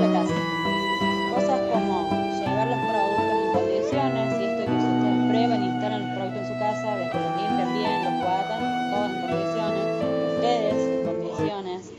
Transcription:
Already playing: F#3 D#4 D#5
0.29 E3 B5
0.65 G3 E4
1.00 G3 E4
1.36 G3 E4 D5
1.73 G3 E4 G5
2.10 G3 E4
2.46 C3 A5
2.82 A3 E4
3.18 A3 E4
3.54 A3 E4 C5
3.91 C3 E5
4.31 A#3 E4
4.66 B2 B3 D#4
4.72 F#5
6.34 E5
7.12 E3 G5
7.50 B3
7.68 B5
7.84 B3 E4 A5
8.03 G5
8.20 E4 F#5
8.60 B3 E4
8.95 B3
9.28 E3 E5
9.67 A3
10.00 A3 C4 D5
10.37 C4
10.62 D5
10.68 A3 C4 C5
11.05 A3
11.37 D#3 A5

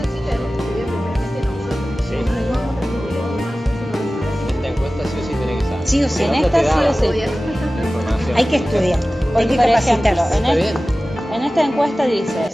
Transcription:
0.03 A#1 A#2 D3 F3 A#3 D4 F4 G4 A#4 C5, kick, closed hi-hat
0.32 A#1 F3 A#3 D4 G4 A#4, kick, closed hi-hat
0.59 A#2 D3 F3 A#3 D4 F4 G4 A#4 C5, snare, closed hi-hat
0.87 F2 F3 A#3 D4 F4 G4 A#4, closed hi-hat
1.14 A#2 F3 A#3 D4 G4 A#4, kick, closed hi-hat
1.43 G2 F3 A#3 D4 G4, kick, closed hi-hat
1.71 C2 A#2 D3 F3 A#3 D4 G4 A#4, snare, closed hi-hat
1.99 A#1 F3 A#3 D4 F4 G4 D5, kick, closed hi-hat
2.26 A#1 A#2 D3 F3 A#3 D4 F4 G4 A#4 C5, kick, closed hi-hat
2.54 A#1 F3 A#3 D4 G4 A#4 D5, kick, closed hi-hat
2.82 A#2 D3 F3 A#3 D4 F4 G4 A#4 C5, snare, closed hi-hat
3.10 F2 F3 A#3 D4 G4 A#4, closed hi-hat
3.37 A#2 F3 A#3 D4 F4 G4 A#4, closed hi-hat
3.65 A2 F3 A#3 D4 G4, kick, snare, closed hi-hat
3.94 A#2 D3 F3 A#3 D4 G4 A4 A#4, snare, closed hi-hat
4.21 G1 F3 A#3 D4 G4 A#4, open hi-hat
4.49 F1 F2 C3 D#3 A3 C4 D#4 F4 A4 C5, kick, closed hi-hat
4.77 F1 D#3 A3 C4 D4 F4 A#4, kick, closed hi-hat
5.05 F2 C3 D#3 A3 C4 D#4 F4 A4 C5, snare, closed hi-hat
5.32 C2 D#3 A3 C4 F4 G4 A4, closed hi-hat
5.60 F2 D#3 A3 C4 D#4 F4 A4, kick, closed hi-hat
5.88 D#2 D#3 A3 C4 F4, kick, snare, closed hi-hat
6.16 F2 C3 D#3 A3 C4 D#4 F4 A4, snare, closed hi-hat
6.43 G1 D#3 A3 C4 F4 D5, kick, closed hi-hat
6.71 F1 F2 C3 D#3 A3 C4 D#4 F4 A4 C5, kick, closed hi-hat
6.99 D#3 A3 C4 D4 F4 A#4 D5, kick, closed hi-hat
7.26 F2 C3 D#3 A3 C4 D#4 F4 C5, snare, closed hi-hat
7.55 C2 D#3 A3 C4 F4 A4, closed hi-hat
7.82 F2 D#3 A3 C4 D#4 F4 A4, closed hi-hat
8.10 D#2 D#3 A3 C4 F4, kick, snare, closed hi-hat
8.38 F2 C3 D#3 A3 C4 D#4 F4 G4 A4, snare, closed hi-hat
8.65 G1 D#3 A3 C4 F4 A4 D5, closed hi-hat
8.94 F1 F2 C3 D#3 A3 C4 D#4 F4 A4 C5, kick, closed hi-hat
9.22 F1 D#3 A3 C4 D4 F4 A#4, kick, closed hi-hat
9.49 F2 C3 D#3 A3 C4 D#4 F4 A4 C5, snare, closed hi-hat
9.78 C2 D#3 A3 C4 F4 A4 A#4, closed hi-hat
10.05 F2 D#3 A3 C4 D#4 F4 A4 C5, kick, closed hi-hat
10.33 D#2 D#3 A3 C4 F4, kick, snare, closed hi-hat
10.61 F2 C3 D#3 A3 C4 D#4 F4 A4 C5, snare, closed hi-hat
10.88 G1 D#3 A3 C4 D#4 F4 A#4 C5, kick, closed hi-hat
11.16 F2 C3 D#3 A3 C4 D#4 F4 A4
11.44 D#3 A3 A#3 C4 F4 G4
11.72 F2 C3 D#3 A3 C4 D#4 F4 A4
12.00 D#3 A3 A#3 C4 F4 G4
12.27 D#3 A3 C4 D#4 F4 A4, snare
12.42 snare

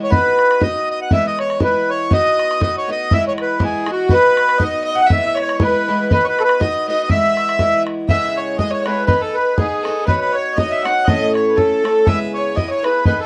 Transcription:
Already playing: G#3 E4
0.04 C#5
0.10 B3 D#4 F#4 B4, bodhran
0.39 bodhran
0.51 bodhran
0.60 B3 D#4 F#4 B4 D#5, bodhran
0.90 D#5
1.02 F#5
1.11 E3 G#3 B3 E4 E5, bodhran
1.27 D#5
1.39 C#5, bodhran
1.50 bodhran
1.60 E3 G#3 B3 E4 B4, bodhran
1.90 C#5
2.10 B3 D#4 F#4 B4 D#5, bodhran
2.39 bodhran
2.51 bodhran
2.60 B3 D#4 F#4 B4 D#5, bodhran
2.78 C#5
2.88 B3 D#4 F#4 B4 D#5
3.11 E3 G#3 B3 E4 E5, bodhran
3.28 C#5
3.38 B4, bodhran
3.59 E3 G#3 B3 E4, bodhran
3.64 G#4
3.86 E3 G#3 B3 E4, bodhran
3.92 F#4
4.09 B3 D#4 F#4 B4, bodhran
4.13 B4
4.37 bodhran
4.49 bodhran
4.58 B3 D#4 F#4 D#5, bodhran
4.63 B4 D#5
4.84 D#5
4.91 D#5
4.96 F#5
5.01 F#5
5.06 E3 E5, bodhran
5.11 G#3 B3 E4 E5
5.19 E5
5.26 E5
5.34 C#5, bodhran
5.42 C#5
5.49 bodhran
5.60 E3 G#3 B3 E4 B4, bodhran
5.88 E3 G#3 B3 E4
6.09 B3 D#4 F#4 B4, bodhran
6.24 B4 C#5
6.28 B4
6.39 A4 B4, bodhran
6.44 B4
6.49 bodhran
6.60 B3 D#4 F#4 B4 D#5, bodhran
6.88 B3 D#4 F#4 B4 D#5
7.03 D#5
7.09 E3 G#3 B3 E4 E5, bodhran
7.37 bodhran
7.49 bodhran
7.59 E3 G#3 B3 E4, bodhran
7.87 bodhran
8.08 C#3 G#3 B3 E4 G#4 E5, bodhran
8.37 C#5
8.58 G#3 B3 E4 G#4 D#5, bodhran
8.70 C#5
8.81 C#5
8.85 G#3 B3 E4 G#4 B4 C#5, bodhran
9.05 B3 D#4 G#4 B4, bodhran
9.10 B4
9.21 A4
9.34 B4
9.57 B3 D#4 G#4, bodhran
9.61 G#4 B4
9.83 B3 D#4 G#4 A4, bodhran
9.89 B4
10.05 B3 D#4 F#4 B4, bodhran
10.09 C#5
10.20 B4
10.33 C#5
10.55 B3 D#4 D#5, bodhran
10.59 F#4 C#5
10.71 E5
10.84 B3 D#4 F#4 C#5 F#5, bodhran
11.05 A2 A3 C#4 A4 D#5, bodhran
11.09 E4
11.34 C#5, bodhran
11.49 B4
11.56 A3 C#4 E4 A4, bodhran
11.84 A3 C#4 E4 A4, bodhran
12.06 C#3 G#3 B3 E4 G#4 B4 E5, bodhran
12.34 C#5
12.55 B3 E4 G#4 B4 D#5, bodhran
12.70 C#5
12.83 B3 E4 G#4 B4, bodhran
13.05 B3 D#4 G#4 B4, bodhran
13.20 A4

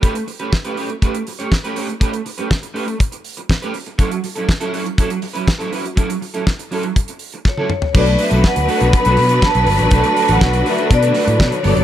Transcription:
0.02 A3 C#4 G4 B4, kick, closed hi-hat
0.14 muted clean electric guitar stroke, closed hi-hat
0.27 muted clean electric guitar stroke, open hi-hat
0.39 A3 C#4 G4 B4, closed hi-hat
0.52 muted clean electric guitar stroke, kick, snare
0.64 A3 C#4 G4 B4, closed hi-hat
0.77 A3 C#4 G4 B4, open hi-hat
0.89 muted clean electric guitar stroke, closed hi-hat
1.02 A3 C#4 G4 B4, kick, closed hi-hat
1.15 muted clean electric guitar stroke, closed hi-hat
1.27 muted clean electric guitar stroke, open hi-hat
1.39 A3 C#4 G4 C#5, closed hi-hat
1.52 muted clean electric guitar stroke, kick, snare
1.64 A3 C#4 G4 B4, closed hi-hat
1.76 A3 C#4 G4 C#5, open hi-hat
1.89 muted clean electric guitar stroke, closed hi-hat
2.00 A3 C#4 G4 B4, kick, closed hi-hat
2.13 muted clean electric guitar stroke, closed hi-hat
2.25 muted clean electric guitar stroke, open hi-hat
2.38 A3 C#4 G4 B4, closed hi-hat
2.50 muted clean electric guitar stroke, kick, snare
2.63 muted clean electric guitar stroke, closed hi-hat
2.74 A3 C#4 G4 B4, open hi-hat
2.86 muted clean electric guitar stroke, closed hi-hat
2.98 muted clean electric guitar stroke, kick, closed hi-hat
3.12 muted clean electric guitar stroke, closed hi-hat
3.24 open hi-hat
3.37 muted clean electric guitar stroke, closed hi-hat
3.49 muted clean electric guitar stroke, kick, snare
3.62 A3 C#4 G4 B4, closed hi-hat
3.74 muted clean electric guitar stroke, open hi-hat
3.86 muted clean electric guitar stroke, closed hi-hat
3.98 F#3 C#4 E4 A4, kick, closed hi-hat
4.11 muted clean electric guitar stroke, closed hi-hat
4.24 muted clean electric guitar stroke, open hi-hat
4.36 F#3 C#4 E4 A4, closed hi-hat
4.47 muted clean electric guitar stroke, kick, snare
4.60 F#3 C#4 E4 A4, closed hi-hat
4.72 F#3 C#4 E4 A4, open hi-hat
4.85 muted clean electric guitar stroke, closed hi-hat
4.98 F#3 C#4 E4 A4, kick, closed hi-hat
5.10 muted clean electric guitar stroke, closed hi-hat
5.22 muted clean electric guitar stroke, open hi-hat
5.33 F#3 C#4 E4 B4, closed hi-hat
5.47 muted clean electric guitar stroke, kick, snare
5.59 F#3 C#4 E4 A4, closed hi-hat
5.71 F#3 C#4 E4 B4, open hi-hat
5.84 muted clean electric guitar stroke, closed hi-hat
5.96 F#3 C#4 E4 A4, kick, closed hi-hat
6.10 muted clean electric guitar stroke, closed hi-hat
6.21 muted clean electric guitar stroke, open hi-hat
6.34 F#3 C#4 E4 A4, closed hi-hat
6.46 muted clean electric guitar stroke, kick, snare
6.59 muted clean electric guitar stroke, closed hi-hat
6.71 F#3 C#4 E4 A4, open hi-hat
6.83 muted clean electric guitar stroke, closed hi-hat
6.96 muted clean electric guitar stroke, kick, closed hi-hat
7.08 muted clean electric guitar stroke, closed hi-hat
7.19 open hi-hat
7.32 muted clean electric guitar stroke, closed hi-hat
7.45 C#5, muted clean electric guitar stroke, kick, snare
7.57 F#3 C#4 E4 A4, high tom
7.70 muted clean electric guitar stroke, mid tom
7.82 muted clean electric guitar stroke, floor tom
7.94 B1 D3 F#3 A3 B3 D4 F#4 A4 B4 D5, kick, crash
8.06 muted clean electric guitar stroke, closed hi-hat
8.19 A3 D4 F#4 B4, open hi-hat
8.23 E5
8.31 B1 A3 D4 F#4 A4, closed hi-hat
8.43 muted clean electric guitar stroke, kick, snare
8.47 F#5
8.56 D2, muted clean electric guitar stroke, closed hi-hat
8.68 A3 D4 F#4 A4, open hi-hat
8.80 B1 A3 D4 F#4 A4, closed hi-hat
8.93 B5, muted clean electric guitar stroke, kick, closed hi-hat
9.05 B1 A3 D4 F#4 A4, closed hi-hat
9.17 B2, muted clean electric guitar stroke, open hi-hat
9.29 muted clean electric guitar stroke, closed hi-hat
9.42 A5, muted clean electric guitar stroke, kick, snare
9.55 B1, muted clean electric guitar stroke, closed hi-hat
9.66 G1, open hi-hat
9.79 A1, muted clean electric guitar stroke, closed hi-hat
9.91 B1 A3 D4 F#4 A4, kick, closed hi-hat
9.95 A5
10.04 muted clean electric guitar stroke, closed hi-hat
10.16 A3 D4 F#4 A4, open hi-hat
10.28 A1 A3 D4 F#4 A4 F#5, closed hi-hat
10.41 B1, muted clean electric guitar stroke, kick, snare
10.52 muted clean electric guitar stroke, closed hi-hat
10.66 A3 D4 F#4 B4 E5, open hi-hat
10.78 A3 D4 F#4 A4, closed hi-hat
10.90 B2, muted clean electric guitar stroke, kick, closed hi-hat
10.94 D5
11.02 A3 D4 F#4 A4, closed hi-hat
11.13 A3 D4 F#4 B4, open hi-hat
11.26 A2, muted clean electric guitar stroke, closed hi-hat
11.40 B2 C#5, kick, snare
11.51 muted clean electric guitar stroke, closed hi-hat
11.63 G1 F#3 G3 B3 D4 A4 D5, open hi-hat
11.76 F#1, muted clean electric guitar stroke, closed hi-hat

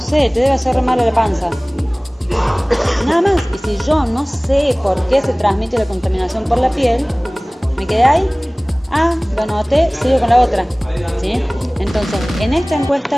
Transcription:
0.08 C#2, shaker
0.19 kick, shaker
0.35 shaker
0.46 C#2, shaker
0.61 shaker
0.72 kick, shaker
0.88 cross-stick, shaker
0.99 D2, cross-stick, shaker
1.15 shaker
1.25 kick, shaker
1.41 shaker
1.52 C#2, cross-stick, open hi-hat, shaker
1.68 shaker
1.79 B1, kick, shaker
1.94 shaker
2.05 shaker
2.21 A1, shaker
2.32 kick, shaker
2.47 mid tom, shaker
2.58 A1, shaker
2.74 shaker
2.85 B1, kick, shaker
3.00 D2, cross-stick, shaker
3.11 shaker
3.27 D2, kick, shaker
3.38 B1, kick, clap, shaker
3.53 cross-stick, shaker
3.64 A1, cross-stick, open hi-hat, shaker
3.80 B1, cross-stick, shaker
3.91 E2, kick, shaker
4.06 shaker
4.18 shaker
4.33 D2, shaker
4.44 kick, shaker
4.60 shaker
4.71 D2, shaker
4.86 shaker
4.97 kick, shaker
5.13 cross-stick, shaker
5.24 E2, cross-stick, shaker
5.39 shaker
5.50 kick, shaker
5.66 shaker
5.77 B1, cross-stick, open hi-hat, shaker
5.92 shaker
6.03 C2, kick, shaker
6.19 shaker
6.30 shaker
6.45 B1, shaker
6.56 kick, shaker
6.72 shaker
6.83 B1, shaker
6.99 shaker
7.10 kick, shaker
7.25 cross-stick, shaker
7.36 cross-stick, shaker
7.52 shaker
7.63 C2, kick, shaker
7.78 cross-stick, shaker
7.89 D2, cross-stick, open hi-hat, shaker
8.05 D2, cross-stick, shaker
8.16 D2, kick, shaker
8.31 shaker
8.43 shaker
8.58 C#2, shaker
8.69 kick, shaker
8.84 shaker
8.95 C#2, shaker
9.11 shaker
9.22 kick, shaker
9.38 cross-stick, shaker
9.49 D2, cross-stick, shaker
9.64 shaker
9.75 kick, shaker
9.90 shaker
10.01 C#2, cross-stick, open hi-hat, shaker
10.17 shaker
10.28 B1, kick, shaker
10.44 shaker
10.55 shaker
10.70 A1, shaker
10.81 kick, shaker
10.97 mid tom, shaker
11.08 A1, shaker
11.23 shaker
11.34 kick, shaker
11.50 B1, cross-stick, shaker
11.61 D2, shaker
11.76 kick, shaker
11.88 D2, kick, snare, shaker
11.95 snare
12.03 snare, shaker
12.09 snare
12.14 B1, snare, open hi-hat, shaker
12.22 snare
12.30 A1, snare, shaker
12.35 snare
12.41 E2 E3 B3 D4 F#4 G4, kick, shaker
12.56 shaker
12.67 shaker
12.83 D2, shaker

